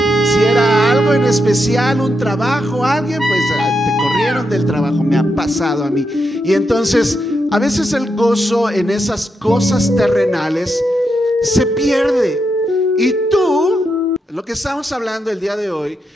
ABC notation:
X:1
M:12/8
L:1/16
Q:3/8=51
K:E
V:1 name="Harmonica"
G8 z8 b2 g2 b2 z2 | z24 | z24 |]
V:2 name="Tonewheel organ"
[B,,F,A,CDG]24 | [E,G,=D]2 [F=G] D E D [FG] D E D [FG] D E D ^G,8 z2 | [A,,=G,Cc]2 B2 c2 B2 ^A2 =A2 B2 A2 F2 A2 F2 E2 |]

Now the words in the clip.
Si era algo en especial, un trabajo, alguien, pues ah, te corrieron del trabajo, me ha pasado a mí. Y entonces, a veces el gozo en esas cosas terrenales se pierde. Y tú, lo que estamos hablando el día de hoy,